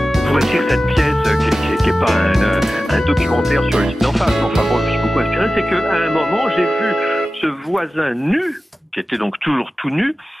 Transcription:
0.00 0.37 C#5 loud
0.14 0.47 F#1 medium
0.14 0.73 A3 medium
0.14 0.73 B3 medium
0.14 0.73 D4 medium
0.14 0.74 F#4 medium
0.14 kick medium
0.14 closed hi-hat medium
0.14 tambourine medium
0.34 0.42 A#4 medium
0.42 0.57 A3 medium
0.42 0.57 D4 loud
0.42 0.57 F#4 medium
0.42 0.89 B4 medium
0.42 0.57 B4 medium
0.42 snare loud
0.42 clap loud
0.42 closed hi-hat medium
0.42 tambourine loud
0.69 0.80 B1 medium
0.69 closed hi-hat medium
0.84 0.94 B1 loud
0.90 0.97 B4 medium
0.97 1.19 C#2 medium
0.97 2.04 A4 medium
0.97 kick medium
0.97 closed hi-hat medium
0.97 tambourine medium
1.24 1.68 D2 medium
1.24 closed hi-hat medium
1.24 tambourine medium
1.39 snare soft
1.51 1.67 A3 medium
1.51 1.67 D4 medium
1.51 1.67 F#4 medium
1.51 1.68 B4 loud
1.51 snare loud
1.51 clap medium
1.51 closed hi-hat medium
1.51 tambourine medium
1.79 2.01 F2 loud
1.79 kick medium
1.79 closed hi-hat medium
1.79 tambourine medium
2.07 2.29 E2 medium
2.07 2.25 E3 medium
2.07 2.22 A3 medium
2.07 2.22 B3 medium
2.07 2.25 D4 loud
2.07 2.22 D4 medium
2.07 2.22 E4 medium
2.07 2.25 A4 loud
2.07 2.86 C#5 loud
2.07 closed hi-hat loud
2.07 tambourine soft
2.34 2.67 B1 medium
2.34 2.93 A3 medium
2.34 2.93 B3 medium
2.34 2.94 D4 medium
2.34 2.94 E4 medium
2.34 kick medium
2.34 closed hi-hat medium
2.34 tambourine medium
2.62 2.77 A3 medium
2.62 2.77 D4 medium
2.62 2.78 E4 medium
2.62 2.78 B4 medium
2.62 snare loud
2.62 clap loud
2.62 closed hi-hat medium
2.62 tambourine medium
2.89 3.01 D2 medium
2.89 3.69 B4 medium
2.89 closed hi-hat medium
2.89 tambourine soft
3.04 3.15 E2 medium
3.17 3.39 E2 medium
3.17 4.06 G#3 medium
3.17 4.06 B3 medium
3.17 4.06 D4 medium
3.17 4.06 E4 medium
3.17 kick medium
3.17 closed hi-hat medium
3.17 tambourine medium
3.44 3.88 B1 medium
3.44 closed hi-hat medium
3.44 tambourine medium
3.72 3.88 G#3 medium
3.72 3.88 D4 medium
3.72 3.88 E4 medium
3.72 3.88 B4 medium
3.72 clap medium
3.72 tambourine medium
4.00 4.22 A#1 medium
4.00 snare medium
4.00 tambourine medium
4.15 snare medium
4.26 4.43 A1 medium
4.26 4.43 E3 medium
4.26 4.42 A3 medium
4.26 4.53 A3 medium
4.26 4.43 C#4 medium
4.26 4.55 E4 medium
4.26 4.43 G#4 loud
4.26 4.44 E5 medium
4.26 kick medium
4.26 snare medium
4.26 tambourine medium
4.30 4.44 E4 medium
4.30 4.57 G#4 medium
4.30 4.45 G#4 medium
4.30 4.59 C#5 medium
4.53 7.94 A1 loud
4.53 7.24 E3 medium
4.53 7.93 A3 medium
4.53 8.04 A3 medium
4.53 7.94 C#4 medium
4.53 7.24 C#4 medium
4.53 8.06 E4 medium
4.53 7.24 G#4 medium
4.53 7.25 E5 medium
4.53 kick loud
4.53 crash medium
4.53 tambourine medium
4.57 7.95 E4 medium
4.57 8.07 G#4 medium
4.57 7.96 G#4 loud
4.57 8.09 C#5 medium

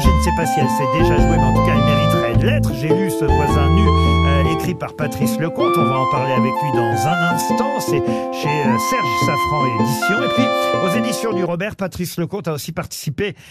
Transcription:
0.04 0.35 D2 medium
0.04 0.58 D3 medium
0.04 0.23 C5 medium
0.27 0.46 A5 loud
0.42 1.17 C4 medium
0.42 0.62 G5 loud
0.61 1.15 A3 medium
0.61 1.55 C5 medium
0.61 0.83 A5 medium
0.82 0.98 C5 loud
0.99 1.16 A1 medium
0.99 2.12 F4 medium
0.99 1.21 A5 medium
1.16 2.13 A1 loud
1.16 1.71 A2 medium
1.16 2.69 C4 medium
1.16 1.37 G5 medium
1.38 1.56 A5 loud
1.55 2.90 C5 medium
1.55 1.78 C5 medium
1.75 2.29 A3 medium
1.75 2.32 D5 loud
2.13 2.32 F4 medium
2.32 2.65 A1 loud
2.32 2.87 A2 medium
2.70 3.48 E4 medium
2.90 3.44 C#4 medium
2.90 3.85 A4 medium
3.28 3.45 E2 medium
3.28 4.43 G4 medium
3.28 3.52 A5 medium
3.48 4.44 E2 loud
3.48 4.02 A2 medium
3.48 4.62 E4 medium
3.48 3.86 C#6 medium
3.86 5.22 A4 medium
3.86 4.62 C#6 loud
4.06 4.60 C#4 medium
4.45 4.62 G4 medium
4.64 5.17 D3 medium
5.01 5.79 C4 medium
5.21 5.75 A3 medium
5.21 6.16 C5 medium
5.60 6.73 F4 medium
5.60 5.99 D6 loud
5.79 6.32 A2 medium
5.79 7.30 C4 medium
5.97 6.18 C6 medium
6.17 6.95 C5 medium
6.17 6.36 A5 medium
6.35 6.90 A3 medium
6.35 6.54 C6 medium
6.56 6.76 A5 medium
6.73 7.87 F4 medium
6.73 6.94 G#5 medium
6.92 7.46 D3 medium
6.92 7.14 G5 medium
7.13 7.33 F5 loud
7.31 8.07 C4 medium
7.31 7.87 A5 loud
7.49 8.03 A3 medium
7.49 8.43 C5 medium
7.88 9.03 F4 medium
8.07 8.61 A2 medium
8.07 9.60 C4 medium
8.43 9.24 C5 medium
8.43 8.65 A5 loud
8.64 9.18 A3 medium
8.64 9.82 C6 loud
9.03 10.17 F4 medium
9.21 9.75 D3 medium
9.60 10.37 C4 medium
9.79 10.32 A3 medium
9.79 10.72 C5 medium
9.79 9.99 A5 medium
10.02 10.21 F5 medium
10.17 11.31 F4 medium
10.17 11.29 D5 loud
10.36 10.90 A2 medium
10.36 11.46 C4 medium
10.73 11.46 C5 medium
10.94 11.46 A3 medium
11.32 11.46 F4 medium

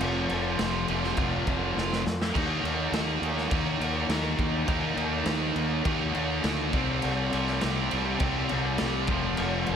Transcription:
0.00 0.27 F1 loud
0.00 1.15 F2 medium
0.00 1.16 C3 medium
0.00 1.17 F3 loud
0.00 crash medium
0.29 0.57 F1 medium
0.29 crash medium
0.59 0.86 F1 loud
0.59 snare loud
0.59 crash medium
0.88 1.16 F1 medium
0.88 2.05 F2 medium
0.88 2.04 C3 medium
0.88 2.04 F3 medium
0.88 crash medium
1.04 snare soft
1.16 1.44 F1 medium
1.16 1.44 F2 medium
1.16 1.46 C3 medium
1.16 1.45 F3 medium
1.16 kick loud
1.16 crash medium
1.46 1.74 F1 medium
1.46 2.05 F2 medium
1.46 2.04 C3 medium
1.46 2.03 F3 medium
1.46 kick medium
1.46 crash medium
1.77 2.03 F1 medium
1.77 snare medium
1.93 snare medium
2.06 2.33 F2 medium
2.06 snare loud
2.22 snare loud
2.35 2.62 D#2 loud
2.35 3.79 D#3 medium
2.35 3.80 A#3 loud
2.35 3.79 D#4 loud
2.35 kick loud
2.35 crash loud
2.63 2.91 D#2 medium
2.63 crash medium
2.92 3.19 D#2 medium
2.92 snare loud
2.92 crash medium
3.22 3.49 D#2 medium
3.22 crash medium
3.38 snare soft
3.50 3.79 D#2 loud
3.50 4.66 D#3 medium
3.50 4.67 A#3 medium
3.50 4.71 D#4 medium
3.50 kick loud
3.50 crash medium
3.79 4.07 D#2 medium
3.79 4.07 D#3 medium
3.79 4.09 A#3 medium
3.79 4.11 D#4 medium
3.79 crash medium
4.09 4.36 D#2 medium
4.09 4.64 D#3 medium
4.09 4.66 A#3 medium
4.09 4.68 D#4 medium
4.09 snare loud
4.09 crash medium
4.38 4.66 D#2 medium
4.38 kick medium
4.38 crash medium
4.65 4.95 D#2 loud
4.65 6.12 D#3 medium
4.65 6.13 A#3 loud
4.65 6.12 D#4 loud
4.65 kick loud
4.65 crash medium
4.97 5.24 D#2 medium
4.97 crash medium
5.25 5.53 D#2 medium
5.25 snare loud
5.25 crash medium
5.55 5.83 D#2 loud
5.55 crash medium
5.84 6.12 D#2 loud
5.84 6.71 D#3 medium
5.84 6.72 A#3 medium
5.84 6.73 D#4 loud
5.84 kick loud
5.84 crash medium
6.13 6.42 D#2 medium
6.13 6.42 D#3 medium
6.13 6.43 A#3 medium
6.13 6.42 D#4 medium
6.13 crash medium
6.43 6.71 D2 medium
6.43 6.71 D#3 medium
6.43 6.72 A#3 medium
6.43 6.73 D#4 loud
6.43 snare loud
6.43 crash medium
6.73 7.00 C2 medium
6.73 8.18 C3 medium
6.73 8.19 G3 medium
6.73 8.23 C4 loud
6.73 kick loud
6.73 crash medium
7.02 7.31 C2 loud
7.02 crash medium
7.33 7.60 C2 medium
7.33 crash medium
7.47 snare soft
7.61 7.90 C2 medium
7.61 snare loud
7.61 crash medium
7.90 8.19 C2 loud
7.90 9.07 G3 medium
7.90 9.06 C4 medium
7.90 crash medium
7.95 9.08 C3 medium
8.20 8.47 C2 loud
8.20 8.48 C3 medium
8.20 8.48 G3 medium
8.20 8.48 C4 medium
8.20 kick loud
8.20 crash medium
8.49 8.78 C2 medium
8.49 9.08 C3 medium
8.49 9.07 G3 medium
8.49 9.06 C4 medium
8.49 crash medium
8.78 9.07 C2 loud
8.78 snare loud
8.78 crash medium
9.07 9.35 F1 loud
9.07 9.75 F2 medium
9.07 9.75 C3 medium
9.07 kick loud
9.07 crash medium
9.11 9.75 F3 loud
9.37 9.65 F1 loud
9.37 crash medium
9.66 9.75 F1 medium
9.66 crash medium

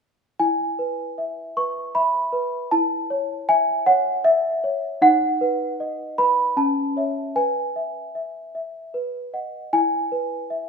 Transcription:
0.40 2.68 E4 soft
0.40 1.56 G#5 medium
0.79 1.41 B4 soft
1.18 1.80 E5 soft
1.57 2.18 B4 soft
1.57 1.95 C#6 medium
1.95 2.56 E5 soft
1.95 2.72 B5 medium
2.33 2.71 B4 soft
2.71 4.98 E4 medium
2.71 3.48 A5 medium
3.10 3.71 C#5 soft
3.49 4.10 E5 soft
3.49 3.87 G#5 medium
3.86 4.48 C#5 soft
3.86 4.25 F#5 medium
4.25 5.02 E5 medium
4.64 5.02 C#5 soft
5.02 6.53 D#4 medium
5.02 6.18 F#5 medium
5.41 6.03 B4 soft
5.80 6.42 D#5 soft
6.18 6.57 B4 soft
6.18 6.57 B5 medium
6.57 7.33 C#4 soft
6.57 7.35 A5 medium
6.96 7.32 C#5 soft
6.96 7.32 E5 soft
7.36 8.90 B4 soft
7.36 8.94 G#5 medium
7.76 8.14 E5 soft
8.15 8.54 E5 soft
8.55 8.94 E5 soft
8.94 9.70 B4 soft
9.34 9.69 D#5 soft
9.34 9.69 F#5 soft
9.73 10.68 E4 soft
9.73 10.68 G#5 medium
10.12 10.68 B4 soft
10.50 10.68 E5 soft

